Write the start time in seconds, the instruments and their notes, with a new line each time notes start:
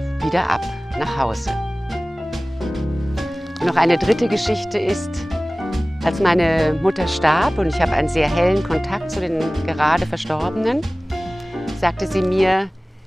Already playing: upright bass C#2, upright piano C#4 C#5
0.20 upright bass D#2, upright piano A4 A5, brush sweep, snare
0.50 upright piano G4 G5
0.62 upright bass A#1, snare, hi-hat pedal
0.91 upright piano F5, kick, snare
0.95 upright piano F4
1.05 upright bass C2, upright piano A#4 A#5, brush sweep, snare
1.33 snare
1.46 upright bass A#1, upright piano G4 G5, snare, hi-hat pedal
1.89 upright bass D2, upright piano F5, brush sweep, snare
1.94 upright piano F4
2.18 upright piano E4 E5
2.32 upright bass C2, snare, hi-hat pedal
2.60 upright piano F3 G#3 B3 D#4, snare
2.74 upright bass C#2, brush sweep, snare
3.17 upright bass F2, upright piano C#4 C#5, snare, hi-hat pedal
3.60 upright bass C3, upright piano A4 A5, brush sweep, snare
3.89 upright piano G4 G5
4.03 upright bass A#2, upright piano F3 A#3 D4 D#4, snare, hi-hat pedal
4.30 upright piano F4 F5, snare
4.46 upright bass G2, upright piano F4 F5, brush sweep, snare
4.88 upright bass F2, upright piano D4 D5, snare, hi-hat pedal
5.16 kick, snare
5.30 upright bass E2, upright piano E4 E5, brush sweep, snare
5.49 upright piano F5
5.58 upright piano G3 A#3 D4 F#4 F#5
5.72 upright bass D2, snare, hi-hat pedal
6.01 upright piano G3 A#3 C#4 E4, snare
6.15 upright bass A1, brush sweep, snare
6.43 kick
6.57 upright bass A#1, upright piano C#4 C#5, snare, hi-hat pedal
6.86 muted upright bass stroke
7.00 upright bass D2, upright piano A3 C4 D4 F4 A4 A5, brush sweep, snare
7.29 upright piano G4 G5
7.41 upright bass C2, snare, hi-hat pedal
7.73 upright piano F4 F5
7.84 upright bass F1, upright piano F5, brush sweep, snare
7.89 upright piano F4
8.27 upright bass A1, upright piano D4 D5, snare, hi-hat pedal
8.55 snare
8.70 upright bass C2, upright piano F5, brush sweep, snare
8.74 upright piano F4
9.00 upright piano D#4 D#5
9.12 upright bass D#2, snare, hi-hat pedal
9.40 upright piano A3 D4 D#4 G4, snare
9.54 upright bass F2, brush sweep, snare
9.97 upright bass A2, snare, hi-hat pedal
10.25 snare
10.39 upright bass G2, upright piano A#3 D4 F4 A4, brush sweep, snare
10.82 upright bass F2, snare, hi-hat pedal
11.10 upright piano F4 F5, kick, ride
11.24 upright bass A#1, brush sweep
11.53 upright piano A#3 D4 F4 G4
11.67 upright bass A1, snare, hi-hat pedal
11.97 upright piano D#4 D#5
12.10 upright bass G1, upright piano D4 D5, brush sweep, snare
12.38 upright piano B3 D4 F4 G#4, snare